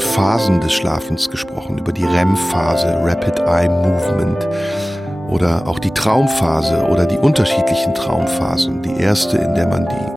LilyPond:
<<
  \new Staff \with { instrumentName = "Grand piano" } { \time 3/4 \key f \lydian \tempo 4 = 90 << { r2. | r2. | r2. | r2. |
r4. d''16 e''16 f''8 aes''8 | } \\ { <e' a'>8 <a' c''>2 r8 | <f' a'>8. <d'' f''>16 <c'' e''>8. <b' d''>16 <a' d''>8. <a' c''>16 | <g' b'>8 <b' d''>2 r8 | <e'' g''>8. <c'' e''>16 <g' d''>8. <a' c''>16 <c'' e''>8. <c'' e''>16 |
<c'' f''>2~ <c'' f''>8 r8 | } >> }
  \new Staff \with { instrumentName = "Grand piano" } { \clef bass \time 3/4 \key f \lydian c8 a8 c'4 c'8 a8 | f,8 c8 c'8 a8 c'8 c8 | g,8 e8 g,8 d8 b8 d'8 | c8 g8 e'8 c8 e'8 g8 |
f,8 c8 c'8 f'8 aes8 c8 | }
>>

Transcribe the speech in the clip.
Phasen des Schlafens gesprochen, über die REM-Phase, Rapid Eye Movement oder auch die Traumphase oder die unterschiedlichen Traumphasen. Die erste, in der man die